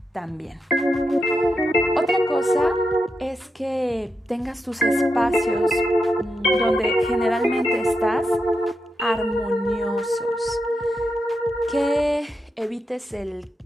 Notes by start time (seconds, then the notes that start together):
0.71 C#4 F4
1.23 F4 A4
1.57 D#4 F#4
1.74 F4 A4
2.09 F#4 A#4
4.81 C#4 F4
5.34 F4 A4
5.71 F4 A4
6.45 F#4 C5
6.84 F#4 A#4
7.44 F4 G#4
7.65 F4 A4
8.99 A#4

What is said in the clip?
también. Otra cosa es que tengas tus espacios mm, donde generalmente estás armoniosos. Que evites el